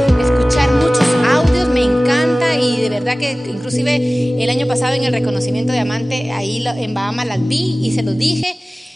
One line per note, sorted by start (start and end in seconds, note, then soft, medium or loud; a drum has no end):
0.00 0.11 C#4 medium
0.00 3.68 A4 medium
0.00 3.68 B4 medium
0.06 0.52 B1 loud
0.06 0.50 B2 medium
0.06 0.51 B3 medium
0.06 1.39 B3 loud
0.06 0.52 D4 medium
0.06 3.68 A5 medium
0.06 kick loud
0.06 closed hi-hat medium
0.12 0.53 B4 medium
0.53 0.80 C#2 medium
0.53 0.78 B2 medium
0.53 0.79 B3 medium
0.53 0.80 D4 medium
0.53 closed hi-hat medium
0.58 0.81 B4 medium
0.79 2.48 B2 medium
0.79 2.49 B3 medium
0.79 2.50 D4 medium
0.79 closed hi-hat soft
0.85 2.51 A4 medium
1.01 snare loud
1.01 clap medium
1.01 closed hi-hat medium
1.40 1.48 A#3 medium
1.44 1.88 B1 medium
1.44 3.27 B3 medium
1.44 kick medium
1.44 closed hi-hat medium
3.70 4.14 B2 medium
3.70 4.15 B3 medium
3.70 6.87 B3 loud
3.70 4.16 D4 medium
3.76 4.17 A4 medium
4.15 5.02 B2 medium
4.15 5.03 B3 medium
4.15 5.04 D4 medium
4.21 5.05 A4 medium
5.08 6.80 B2 medium
5.08 6.81 B3 medium
5.08 6.82 D4 medium
5.13 6.83 A4 medium
7.35 7.78 B2 medium
7.35 7.79 A3 medium
7.35 7.80 C4 medium
7.40 7.81 D#4 medium
7.80 8.43 B2 medium
7.80 8.43 A3 medium
7.80 8.43 C4 medium
7.86 8.43 D#4 medium